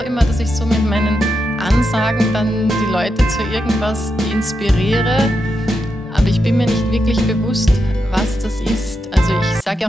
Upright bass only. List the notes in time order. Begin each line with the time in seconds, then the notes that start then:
0.21 D2
1.71 A1
3.20 D2
4.69 A1
6.18 A1
6.68 B1
7.17 A1
7.68 G1
9.17 A1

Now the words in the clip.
immer, dass ich so mit meinen Ansagen dann die Leute zu irgendwas inspiriere. Aber ich bin mir nicht wirklich bewusst, was das ist. Also ich sage